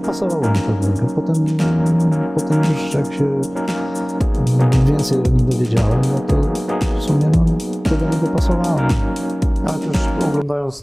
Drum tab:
HH |----------------|----------------|xxoxx-oxxxoxxxox|xxoxx-oxxxoxxxox|
SH |x-xxx-xxx-xxx-xx|x-xxx-xxx-xxx-xx|----------------|----------------|
SD |----o------oo---|----o-o-----o---|----o------oo---|----o-------o---|
BD |----------------|----------------|o---o---o---o---|o---o---o---o---|

HH |xxoxx-oxxxoxxxox|
SH |----------------|
SD |----o------oo---|
BD |o---o---o---o---|